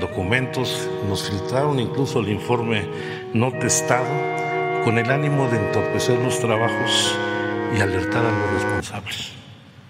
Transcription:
0.00 0.13 D5 medium
0.10 3.14 D#3 soft
0.10 2.65 F#4 soft
0.10 1.71 F#4 soft
0.10 1.85 D#5 medium
1.85 2.43 A#4 soft
2.42 3.00 G#4 soft
2.98 3.53 F#4 soft
3.52 4.90 D#3 medium
3.52 5.10 F#4 medium
3.52 4.06 D#5 medium
4.04 5.54 F#4 soft
4.04 5.10 F5 medium
5.08 6.38 D#3 medium
5.08 5.59 A#4 medium
5.08 6.54 D#5 medium
5.58 6.53 F#4 soft
5.58 6.08 G#4 medium
6.06 6.54 F#4 medium
6.54 7.83 G#2 medium
6.54 7.02 D#4 soft
6.54 8.02 F4 medium
6.54 7.02 C#5 medium
7.03 8.46 D#4 soft
7.03 7.54 B4 medium
7.53 8.04 A#4 medium
8.01 8.80 G#2 medium
8.01 8.49 D#4 medium
8.01 8.80 B4 medium
8.48 8.80 D#4 medium
8.48 8.80 F#4 medium

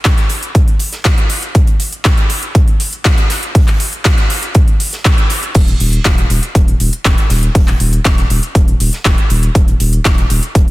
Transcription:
0.05 kick loud
0.05 snare loud
0.05 clap loud
0.05 closed hi-hat medium
0.18 snare soft
0.18 closed hi-hat soft
0.29 closed hi-hat medium
0.29 open hi-hat medium
0.43 closed hi-hat soft
0.55 kick loud
0.55 closed hi-hat medium
0.68 closed hi-hat soft
0.79 closed hi-hat medium
0.79 open hi-hat loud
0.92 snare soft
0.92 closed hi-hat soft
1.05 kick loud
1.05 snare loud
1.05 clap loud
1.05 closed hi-hat medium
1.18 closed hi-hat soft
1.30 closed hi-hat medium
1.30 open hi-hat medium
1.43 closed hi-hat soft
1.55 kick loud
1.55 closed hi-hat medium
1.67 closed hi-hat soft
1.80 closed hi-hat medium
1.80 open hi-hat loud
1.93 closed hi-hat soft
2.05 kick loud
2.05 snare loud
2.05 clap loud
2.05 closed hi-hat medium
2.18 closed hi-hat soft
2.30 closed hi-hat medium
2.30 open hi-hat medium
2.43 closed hi-hat soft
2.55 kick loud
2.55 closed hi-hat medium
2.68 closed hi-hat soft
2.80 closed hi-hat medium
2.80 open hi-hat loud
2.93 closed hi-hat soft
3.05 kick loud
3.05 snare loud
3.05 clap loud
3.05 closed hi-hat medium
3.18 closed hi-hat soft
3.30 snare medium
3.30 closed hi-hat medium
3.30 open hi-hat loud
3.43 closed hi-hat soft
3.55 kick loud
3.55 closed hi-hat medium
3.55 open hi-hat medium
3.68 clap soft
3.68 closed hi-hat soft
3.80 closed hi-hat medium
3.80 open hi-hat loud
3.93 closed hi-hat soft
4.05 kick loud
4.05 snare loud
4.05 clap loud
4.05 closed hi-hat medium
4.18 snare soft
4.18 closed hi-hat soft
4.30 closed hi-hat medium
4.30 open hi-hat loud
4.43 closed hi-hat soft
4.55 kick loud
4.55 closed hi-hat medium
4.68 closed hi-hat soft
4.80 closed hi-hat medium
4.80 open hi-hat loud
4.93 snare soft
4.93 closed hi-hat soft
5.05 kick loud
5.05 snare loud
5.05 clap loud
5.05 closed hi-hat medium
5.18 closed hi-hat soft
5.30 closed hi-hat medium
5.30 open hi-hat loud
5.43 closed hi-hat soft
5.55 5.74 D#1 loud
5.55 kick loud
5.55 closed hi-hat medium
5.55 crash loud
5.67 closed hi-hat soft
5.80 5.99 D#1 loud
5.80 closed hi-hat medium
5.80 open hi-hat loud
5.93 closed hi-hat soft
6.05 6.24 D#1 medium
6.05 kick loud
6.05 snare loud
6.05 clap loud
6.05 closed hi-hat medium
6.17 closed hi-hat soft
6.30 6.40 D#1 medium
6.30 closed hi-hat medium
6.30 open hi-hat medium
6.43 closed hi-hat soft
6.55 6.74 D#1 loud
6.55 kick loud
6.55 closed hi-hat medium
6.68 closed hi-hat soft
6.80 6.90 D#1 medium
6.80 closed hi-hat medium
6.80 open hi-hat loud
6.93 closed hi-hat soft
7.05 7.15 D#1 medium
7.05 kick loud
7.05 snare loud
7.05 clap loud
7.05 closed hi-hat medium
7.18 closed hi-hat soft
7.30 7.49 D#1 medium
7.30 snare medium
7.30 closed hi-hat medium
7.30 open hi-hat medium
7.43 closed hi-hat soft
7.55 7.74 D#1 loud
7.55 kick loud
7.55 closed hi-hat medium
7.55 open hi-hat medium
7.68 clap soft
7.68 closed hi-hat soft
7.80 7.99 D#1 loud
7.80 closed hi-hat medium
7.80 open hi-hat loud
7.93 closed hi-hat soft
8.05 8.24 D#1 medium
8.05 kick loud
8.05 snare loud
8.05 clap loud
8.05 closed hi-hat medium
8.17 snare soft
8.17 closed hi-hat soft
8.30 8.40 D#1 medium
8.30 closed hi-hat medium
8.30 open hi-hat medium
8.43 closed hi-hat soft
8.55 8.74 D#1 loud
8.55 kick loud
8.55 closed hi-hat medium
8.68 closed hi-hat soft
8.80 8.90 D#1 medium
8.80 closed hi-hat medium
8.80 open hi-hat loud
8.93 snare soft
8.93 closed hi-hat soft
9.05 9.15 D#1 loud
9.05 kick loud
9.05 snare loud
9.05 clap loud
9.05 closed hi-hat medium
9.18 closed hi-hat soft
9.30 9.49 D#1 medium
9.30 closed hi-hat medium
9.30 open hi-hat loud
9.43 closed hi-hat soft
9.55 9.74 D#1 loud
9.55 kick loud
9.55 closed hi-hat medium
9.68 closed hi-hat soft
9.80 9.99 D#1 loud
9.80 closed hi-hat medium
9.80 open hi-hat loud
9.93 closed hi-hat soft
10.05 10.24 D#1 medium
10.05 kick loud
10.05 snare loud
10.05 clap loud
10.05 closed hi-hat medium
10.18 closed hi-hat soft
10.30 10.40 D#1 medium
10.30 closed hi-hat medium
10.30 open hi-hat loud
10.43 closed hi-hat soft
10.55 10.71 D#1 loud
10.55 kick loud
10.55 closed hi-hat medium
10.68 closed hi-hat soft

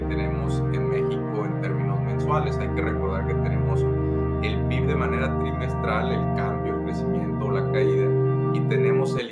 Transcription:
0.00 1.22 C#2 medium
0.00 9.19 C3 medium
0.00 8.62 D#3 medium
0.00 9.19 F3 medium
0.00 9.19 A#3 medium
0.00 9.19 D#4 medium
0.00 9.19 G4 medium
1.27 8.49 D#2 medium
8.55 9.19 C#2 medium

